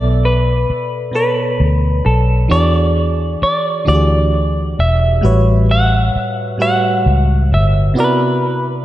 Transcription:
Already playing: B1 B2 B3 A4 D5
0.25 B4
0.70 muted fingered electric bass stroke
1.11 B2 B3 A4
1.15 B4 C#5
1.60 D2
2.06 B1 A4
2.48 E2 E3 D4 F#4 G#4 D5
2.53 D5
3.42 D5, muted fingered electric bass stroke
3.85 D2 E3 D4 F#4 G4 D5
3.89 D5
3.95 G#4
4.79 E1 E5
5.21 A1 A2 G3 F#4 B4
5.26 C#5
5.71 F#5
6.16 muted fingered electric bass stroke
6.36 E5
6.58 A2 G3 F#4 B4
6.62 C#5 F#5
7.06 C#2
7.52 G1 E5
7.94 C3 B3 E4 F#4
7.98 B4 D5

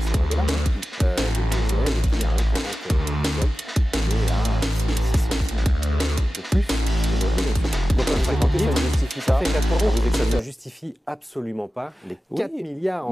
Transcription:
Already playing: A1
0.05 snare
0.14 D2, kick, closed hi-hat, ride
0.31 closed hi-hat, ride
0.48 snare, closed hi-hat, ride
0.58 snare
0.66 kick, closed hi-hat, ride
0.82 closed hi-hat, ride
0.92 snare
1.00 kick, closed hi-hat, ride
1.18 A1, snare, closed hi-hat, ride
1.35 closed hi-hat, ride
1.52 snare, closed hi-hat, ride
1.60 snare
1.69 A1, closed hi-hat, ride
1.86 snare, closed hi-hat, ride
1.95 ride
2.04 kick, closed hi-hat, ride
2.12 snare
2.21 A1, closed hi-hat, ride
2.30 ride
2.37 snare, closed hi-hat, ride
2.55 snare, closed hi-hat, ride
2.64 snare, ride
2.68 snare, ride
2.73 closed hi-hat, ride
2.81 snare
2.90 D2, kick, closed hi-hat, ride
3.07 closed hi-hat, ride
3.24 snare, closed hi-hat, ride
3.33 snare
3.42 kick, closed hi-hat, ride
3.59 closed hi-hat, ride
3.67 snare
3.76 kick, closed hi-hat, ride
3.93 A1, snare, closed hi-hat, ride
4.11 closed hi-hat, open hi-hat
4.28 closed hi-hat, ride
4.45 A1, closed hi-hat, ride
4.62 snare, closed hi-hat, ride
4.71 ride
4.80 closed hi-hat, ride
4.88 snare
4.96 A1, closed hi-hat, ride
5.06 ride
5.14 kick, snare, closed hi-hat, ride
5.31 snare, closed hi-hat
5.40 kick
5.49 closed hi-hat, ride
5.57 snare
5.66 D2, kick, closed hi-hat, ride
5.82 closed hi-hat, ride
6.00 snare, closed hi-hat, ride
6.09 snare
6.18 kick, closed hi-hat, ride
6.35 closed hi-hat, ride
6.43 snare
6.52 kick, closed hi-hat, ride
6.69 A1, snare, closed hi-hat, ride
6.87 closed hi-hat, open hi-hat
7.04 closed hi-hat, ride
7.21 A1, closed hi-hat, ride
7.38 snare, closed hi-hat, ride
7.47 ride
7.55 kick, closed hi-hat, ride
7.64 snare
7.73 F1, snare, closed hi-hat, ride
7.81 snare
7.90 kick, closed hi-hat, ride
7.98 snare, ride
8.07 snare, closed hi-hat, ride
8.11 snare, ride
8.15 kick, snare, ride
8.20 snare, ride
8.24 D2, closed hi-hat, ride
8.42 D2, kick, closed hi-hat, ride
8.59 closed hi-hat, ride
8.76 snare, closed hi-hat, ride
8.85 snare
8.93 kick, closed hi-hat, ride
9.11 closed hi-hat, ride
9.19 snare
9.28 kick, closed hi-hat, ride
9.45 A1, snare, closed hi-hat, ride
9.62 closed hi-hat, open hi-hat
9.79 closed hi-hat, ride
9.96 A1, closed hi-hat, ride
10.14 snare, closed hi-hat, ride
10.22 ride
10.31 closed hi-hat, ride

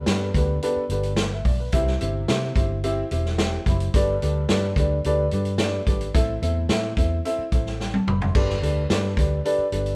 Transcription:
Already playing: G2
0.06 G2 B3 D4 G4 A4 B4, snare, closed hi-hat
0.34 D2 B3 D4 G4 A4 B4, kick, closed hi-hat
0.63 B3 D4 G4 A4 B4, closed hi-hat
0.76 muted fingered electric bass stroke
0.89 G1 B3 D4 G4 A4 B4, closed hi-hat
1.03 closed hi-hat
1.16 B4, snare, closed hi-hat
1.33 E5
1.45 B1 D5, kick, open hi-hat
1.60 B4
1.72 C2 C3 C4 E4 G4 C5 E5, kick, closed hi-hat
1.87 snare
2.01 G1 C4 E4 G4 C5 E5, closed hi-hat
2.28 C3 C4 E4 G4 C5 E5, snare, closed hi-hat
2.56 G1 C4 E4 G4 C5 E5, kick, closed hi-hat
2.84 C4 E4 G4 C5 E5, closed hi-hat
3.11 E1 C4 E4 G4 C5 E5, closed hi-hat
3.25 snare
3.38 C4 E4 G4 C5 E5 G5, snare, closed hi-hat
3.66 F#1 C4 E4 G4 C5 E5 B5, kick, closed hi-hat
3.80 closed hi-hat
3.94 G1 G2 D4 G4 A4 B4 D5, kick, closed hi-hat
4.22 D2 D4 G4 A4 B4 D5, closed hi-hat
4.49 G2 D4 G4 A4 B4 D5, snare, closed hi-hat
4.76 D2 D4 G4 A4 B4 D5, kick, closed hi-hat
5.04 D2 D4 G4 A4 B4 D5, closed hi-hat
5.31 G2 D4 G4 A4 B4 D5, closed hi-hat
5.45 closed hi-hat
5.58 D4 G4 A4 B4 D5, snare, closed hi-hat
5.87 G#1 D4 G4 A4 B4 D5, kick, closed hi-hat
6.01 closed hi-hat
6.14 A1 A2 C4 E4 A4 C5 E5, kick, closed hi-hat
6.42 E2 C4 E4 A4 C5 E5, closed hi-hat
6.69 A2 C4 E4 A4 C5 E5, snare, closed hi-hat
6.97 E2 C4 E4 A4 C5 E5, kick, closed hi-hat
7.25 C4 E4 A4 C5 E5, closed hi-hat
7.38 muted fingered electric bass stroke
7.52 A1 C4 E4 A4 C5 E5, kick, closed hi-hat
7.66 snare
7.80 G5, snare
7.94 A5, high tom
8.07 F#1 B5, mid tom
8.21 C6, floor tom
8.35 G1 G2 D4 G4 A4 B4 D5, kick, crash
8.50 snare
8.62 D2 D4 G4 A4 B4 D5, closed hi-hat
8.90 G2 D4 G4 A4 B4 D5, snare, closed hi-hat
9.17 D2 D4 G4 A4 B4 D5, kick, closed hi-hat
9.45 D4 G4 A4 B4 D5, closed hi-hat
9.58 muted fingered electric bass stroke
9.72 G1 D4 G4 A4 B4 D5, closed hi-hat
9.86 closed hi-hat

